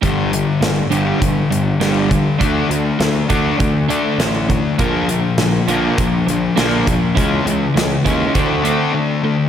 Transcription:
<<
  \new Staff \with { instrumentName = "Clean electric guitar" } { \clef bass \time 4/4 \key g \minor \tempo 4 = 101 <g, d g>8 <g, d>8 <g, d>8 <g, d g>8 <g, d>8 <g, d>8 <g, d g>8 d8 | <d a d'>8 <d a>8 <d a>8 <d a d'>8 <d a>8 <d a d'>8 <d a>8 <d a>8 | <bes, d bes>8 <bes, d>8 <bes, d>8 <bes, d bes>8 bes,8 <bes, d>8 <bes, d bes>8 <bes, d>8 | <cis e gis>8 <cis e>8 <cis e>8 <cis e gis>8 <d a c'>8 <d a c'>8 <d a>8 <d a>8 | }
  \new Staff \with { instrumentName = "Distorted electric guitar" } { \clef bass \time 4/4 \key g \minor <g, d g>8 <g, d>8 <g, d>8 <g, d g>8 <g, d>8 <g, d>8 <g, d g>8 <g, d>8 | <d a d'>8 <d a>8 <d a>8 <d a d'>8 <d a>8 <d a d'>8 <d a>8 <d a>8 | <bes, f bes>8 <bes, f>8 <bes, f>8 <bes, f bes>8 <bes, f>8 <bes, f>8 <bes, f bes>8 <bes, f>8 | <cis gis cis'>8 <cis gis>8 <cis gis>8 <cis gis cis'>8 <d a d'>8 <d a d'>8 <d a>8 <d a>8 | }
  \new Staff \with { instrumentName = "Picked electric bass" } { \clef bass \time 4/4 \key g \minor g,,4 g,,8 g,,8 g,,8 g,,8 g,,4 | d,8 d,8 d,8 d,8 d,4 a,,4 | bes,,4 bes,,8 bes,,8 bes,,8 bes,,8 bes,,4 | cis,8 cis,8 cis,8 ees,8 d,4 r4 | }
  \new DrumStaff \with { instrumentName = "Drums" } \drummode { \time 4/4 <hh bd>8 hh8 <hh sn>8 hh8 <hh bd>8 hh8 <hh sn>8 <hh bd>8 | <hh bd>8 hh8 <hh sn>8 <hh bd>8 <hh bd>8 hh8 <hh sn>8 <hh bd>8 | <hh bd>8 hh8 <hh sn>8 hh8 <hh bd>8 hh8 <hh sn>8 <hh bd>8 | <hh bd>8 hh8 <hh sn>8 <hh bd>8 <hh bd>8 hh8 r4 | }
>>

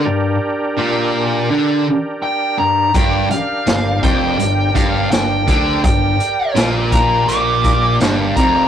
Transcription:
<<
  \new Staff \with { instrumentName = "Lead electric guitar" } { \time 4/4 \key g \minor \tempo 4 = 83 r2. g''8 bes''8 | g''8 f''4 g''4 f''8 g''4 | g''4 r8 bes''8 d'''4 r8 bes''8 | }
  \new Staff \with { instrumentName = "Tonewheel organ" } { \time 4/4 \key g \minor <d' g' bes'>1 | <d' g' bes'>1 | <g' bes' d''>1 | }
  \new Staff \with { instrumentName = "Distorted electric guitar" } { \clef bass \time 4/4 \key g \minor g,8 r8 bes,4 d8 r4 g,8 | g,8 r8 g,8 f,8 g,8 g,8 g,8 d8 | g,8 r8 bes,4 bes,4 g,8 f,8 | }
  \new Staff \with { instrumentName = "Fingered electric bass" } { \clef bass \time 4/4 \key g \minor r1 | g,,8 r8 g,,8 f,,8 g,,8 g,,8 g,,8 d,8 | g,,8 r8 bes,,4 bes,,4 g,,8 f,,8 | }
  \new DrumStaff \with { instrumentName = "Drums" } \drummode { \time 4/4 r4 r4 r4 r4 | <hh bd>8 hh8 <hh sn>8 <hh bd>8 hh8 <hh bd>8 <hh sn>8 <hh bd>8 | <hh bd>8 hh8 <hh sn>8 <hh bd>8 hh8 <hh bd>8 <hh sn>8 <hh bd>8 | }
>>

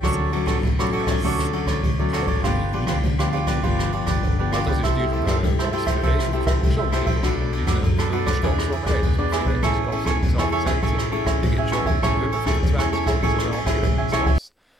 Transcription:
<<
  \new Staff \with { instrumentName = "Cavaquinho" } { \time 4/4 \key a \major \tempo 4 = 100 <fis' a' cis'' d''>8 <fis' a' cis'' d''>16 <fis' a' cis'' d''>16 r16 <fis' a' cis'' d''>16 <fis' a' cis'' d''>16 <a' cis'' d''>16 <fis' a' cis'' d''>8 <fis' a' cis'' d''>16 <a' cis'' d''>8 <a' cis'' d''>16 <fis' a' cis'' d''>16 <a' cis'' d''>16 | <f' g' b' d''>8 <f' g' b' d''>16 <f' g' b' d''>16 r16 <f' g' b' d''>16 <f' g' b' d''>16 <g' b' d''>16 <f' g' b' d''>8 <f' g' b' d''>16 <g' b' d''>8 <g' b' d''>16 <f' g' b' d''>16 <g' b' d''>16 | <e' a' c'' e''>8 <e' a' c'' e''>16 <e' a' c'' e''>16 r16 <e' a' c'' e''>16 <e' a' c'' e''>16 <a' c'' e''>16 <e' a' c'' e''>8 <e' a' c'' e''>16 <a' c'' e''>8 <a' c'' e''>16 <e' a' c'' e''>16 <a' c'' e''>16 | <d' a' b' d''>8 <d' a' b' d''>16 <d' a' b' d''>16 r16 <d' a' b' d''>16 <d' a' b' d''>16 <a' b' d''>16 <e' gis' b' d''>8 <e' gis' b' d''>16 <gis' b' d''>8 <gis' b' d''>16 <e' gis' b' d''>16 <gis' b' d''>16 |
<a' cis'' e'' gis''>8 <a' cis'' e'' gis''>16 <a' cis'' e'' gis''>16 r16 <a' cis'' e'' gis''>16 <a' cis'' e'' gis''>16 <cis'' e'' gis''>16 <a' cis'' e'' gis''>8 <a' cis'' e'' gis''>16 <cis'' e'' gis''>8 <cis'' e'' gis''>16 <a' cis'' e'' gis''>16 <cis'' e'' gis''>16 | <a' cis'' e'' gis''>8 <a' cis'' e'' gis''>16 <a' cis'' e'' gis''>16 r16 <a' cis'' e'' gis''>16 <a' cis'' e'' gis''>16 <cis'' e'' gis''>16 <a' cis'' e'' gis''>8 <a' cis'' e'' gis''>16 <cis'' e'' gis''>8 <cis'' e'' gis''>16 <a' cis'' e'' gis''>16 <cis'' e'' gis''>16 | }
  \new Staff \with { instrumentName = "Nylon-string guitar" } { \time 4/4 \key a \major << { <fis a cis'>8 <fis a cis'>8 r16 <fis a cis'>8 <fis a cis'>16 <fis a cis'>8 <fis a cis'>8 r16 <fis a cis'>8. | <f b d'>16 r16 <f b d'>8. <f b d'>8 <f b d'>16 <f b d'>8 <f b d'>8 r16 <f b d'>8. | <a e' g'>16 <a e' g'>8 <a e' g'>16 <a e' g'>16 r16 <a e' g'>4 <a e' g'>8 <a e' g'>16 r16 <a e' g'>16 r16 | <a d' fis'>8. <a d' fis'>8. <a d' fis'>16 r16 <b d' gis'>8 r16 <b d' gis'>8 <b d' gis'>8. |
<cis' e' gis'>16 r16 <cis' e' gis'>8. <cis' e' gis'>8 <cis' e' gis'>16 <cis' e' gis'>8 <cis' e' gis'>8. <cis' e' gis'>8. | <cis' e' gis'>8 r16 <cis' e' gis'>8 <cis' e' gis'>8. <cis' e' gis'>8 r16 <cis' e' gis'>8. <cis' e' gis'>16 r16 | } \\ { d4 a,4 d4 r4 | g,4 d4 g,4 d4 | c4 g,4 c4 g,4 | b,4 fis,4 e4 b,4 |
a4 e4 a4 e4 | a4 e4 a4 e4 | } >> }
  \new Staff \with { instrumentName = "Fingered electric bass" } { \clef bass \time 4/4 \key a \major d,8. a,,16 a,,4 d,8. d,16 d,8. gis,,16 | g,,8. d,16 d,4 g,,8. g,,16 g,,8. a,,16 | c,8. g,16 g,4 c,8. c,16 c,8. bes,,16 | b,,8. fis,16 fis,4 e,8. e,16 e,8. b,,16 |
a,,8. e,16 e,4 a,,8. a,,16 a,,8. e,16 | a,,8. e,16 e,4 a,,8. a,,16 a,,8 b,,16 cis,16 | }
  \new DrumStaff \with { instrumentName = "Drums" } \drummode { \time 4/4 <bd cymr ss>8 cymr16 <bd cymr ss>16 <bd cymr>16 ss16 cymr16 <bd cymr ss>16 <bd cymr>16 ss16 cymr16 <bd cymr ss>16 <bd cymr>8 <cymr ss>16 <bd cymr>16 | <bd cymr ss>8 cymr16 <bd cymr ss>16 <bd cymr>16 ss16 cymr16 <bd cymr ss>16 <bd cymr>16 ss16 cymr16 <bd cymr ss>16 <bd cymr>8 <cymr ss>16 <bd cymr>16 | <bd cymr ss>8 cymr16 <bd cymr ss>16 <bd cymr>16 ss16 cymr16 <bd cymr ss>16 <bd cymr>16 ss16 cymr16 <bd cymr ss>16 <bd cymr>8 <cymr ss>16 <bd cymr>16 | <bd cymr ss>8 cymr16 <bd cymr ss>16 <bd cymr>16 ss16 cymr16 <bd cymr ss>16 <bd cymr>16 ss16 cymr16 <bd cymr ss>16 <bd cymr>8 <cymr ss>16 <bd cymr>16 |
<bd cymr ss>8 cymr16 <bd cymr ss>16 <bd cymr>16 ss16 cymr16 <bd cymr ss>16 <bd cymr>16 ss16 cymr16 <bd cymr ss>16 <bd cymr>8 <cymr ss>16 <bd cymr>16 | <bd cymr ss>8 cymr16 <bd cymr ss>16 <bd cymr>16 ss16 cymr16 <bd cymr ss>16 <bd cymr>16 ss16 cymr16 <bd cymr ss>16 <bd cymr>8 <cymr ss>16 <bd cymr>16 | }
>>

